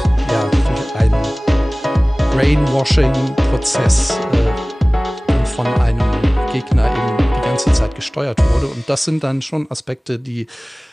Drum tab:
CC |----------------|----------------|----------------|----------------|
HH |x-oxx-oxx-oxx-ox|x-oxx-oxx-oxx-ox|x-oxx-oxx-oxx-ox|x-oxx-oxx-oxx-ox|
SD |-o--o-------o---|---oo-------o---|-o--o-------o---|---oo-------o---|
BD |o---o---o---o---|o-o-o---o---o---|o---o---o---o---|o-o-o---o---o---|

CC |------x---------|
HH |----------------|
SD |o---------------|
BD |o-----o---------|